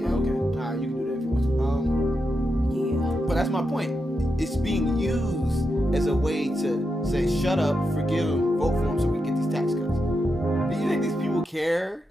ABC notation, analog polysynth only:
X:1
M:4/4
L:1/8
Q:"Swing 16ths" 1/4=84
K:Ebmix
V:1 name="Analog polysynth"
[E,B,CG]4- [E,B,CG] [E,B,CG]3 | [E,B,CG]4- [E,B,CG] [E,B,CG]3 | [E,A,CF]4- [E,A,CF] [E,A,CF]3 | [E,A,CF]4- [E,A,CF] [E,A,CF]3 |]